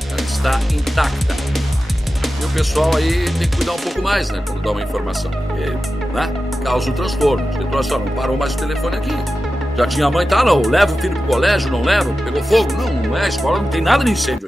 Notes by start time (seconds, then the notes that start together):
Already playing: C#2
0.01 closed hi-hat, ride
0.10 closed hi-hat
0.18 snare, closed hi-hat, ride
0.27 snare
0.35 open hi-hat, ride
0.44 ride
0.53 closed hi-hat, ride
0.61 snare, closed hi-hat
0.70 C#2, kick, closed hi-hat, ride
0.78 closed hi-hat, ride
0.87 snare, closed hi-hat, ride
0.95 kick, ride
1.04 snare, open hi-hat, ride
1.13 snare
1.21 C#2, kick, closed hi-hat, ride
1.30 snare, closed hi-hat
1.38 snare, closed hi-hat, ride
1.47 closed hi-hat
1.55 snare, closed hi-hat, ride
1.64 snare
1.73 kick, open hi-hat, ride
1.81 ride
1.90 kick, closed hi-hat, ride
1.98 closed hi-hat
2.07 C#2, kick, closed hi-hat, ride
2.15 snare, closed hi-hat
2.24 snare, closed hi-hat, ride
2.41 open hi-hat
2.50 ride
2.58 C#2, kick, closed hi-hat, ride
2.67 closed hi-hat
2.75 closed hi-hat, ride
2.84 closed hi-hat
2.92 snare, closed hi-hat, ride
3.01 snare
3.10 E2, kick, open hi-hat, ride
3.27 snare, closed hi-hat, ride
3.35 snare, closed hi-hat
3.44 kick, closed hi-hat, ride
3.52 kick, snare, closed hi-hat, ride
3.61 snare, closed hi-hat
3.69 ride
3.78 snare, open hi-hat, ride
3.82 snare, ride
3.87 snare, ride
3.91 snare, ride
3.95 G#1 B3 D#4 G#4, ride
4.04 snare
4.12 D#5, snare, ride
4.30 D#5, ride
4.38 snare
4.47 G#4, open hi-hat, ride
4.55 ride
4.64 D#5, ride
4.81 D#5, ride
4.90 snare
4.98 G#4, ride
5.15 D#5, open hi-hat
5.24 ride
5.32 D#5, ride
5.50 G#4, ride
5.67 D#5, ride
5.75 snare
5.84 D#5, open hi-hat, ride
5.92 ride
6.01 G#4, ride
6.10 snare
6.18 D#5, ride
6.27 ride
6.35 D#5, ride
6.44 ride
6.52 G#4, snare, open hi-hat, ride
6.61 snare
6.70 D#5, ride
6.78 snare
6.87 D#5, snare, ride
7.04 G#4, ride
7.13 snare
7.21 D#5, open hi-hat, ride
7.30 ride
7.38 D#5, ride
7.55 G#4, ride
7.64 snare
7.72 D#5, ride
7.90 D#5, open hi-hat
7.98 ride
8.07 G#4, ride
8.24 D#5, ride
8.41 D#5, ride
8.50 snare
8.58 G#4, open hi-hat, ride
8.67 ride
8.75 D#5, ride
8.84 snare
8.92 G#4, snare, ride
9.01 snare
9.10 G#4, snare, ride
9.14 snare, ride
9.18 snare
9.27 G#5, snare, open hi-hat, ride
9.35 snare
9.44 C#2 C#4 E4 G#4, ride
9.52 snare
9.61 G#4, snare, ride
9.78 E5, ride
9.87 snare
9.95 G#4, open hi-hat, ride
10.04 ride
10.12 G#4, ride
10.30 E5, ride
10.38 snare
10.47 G#4, ride
10.64 G#4, open hi-hat
10.73 ride
10.81 E5, ride
10.98 G#4, ride
11.15 G#4, ride
11.24 snare
11.32 E5, open hi-hat, ride
11.41 ride
11.50 G#4, ride
11.58 snare
11.67 G#4, ride
11.75 ride
11.84 E5, ride
11.92 ride
12.01 G#4, snare, open hi-hat, ride
12.10 snare
12.18 G#4, ride
12.27 snare
12.35 E5, snare, ride
12.52 G#4, ride
12.61 snare
12.70 G#4, open hi-hat, ride
12.78 ride
12.87 E5, ride
13.04 G#4, ride
13.12 snare
13.21 G#4, ride
13.38 E5, open hi-hat
13.47 ride
13.55 G#4, ride
13.72 G#4, ride
13.90 E5, ride
13.98 snare
14.07 G#4, open hi-hat, ride
14.15 ride
14.24 G#4, ride
14.33 snare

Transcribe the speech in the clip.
Ela está intacta. E o pessoal aí tem que cuidar um pouco mais, né? Quando dá uma informação. Porque, né? Causa um transtorno. O diretor só não parou mais o telefone aqui. Já tinha mãe, tá, não, leva o filho pro colégio, não leva, pegou fogo? Não, não é, a escola não tem nada de incêndio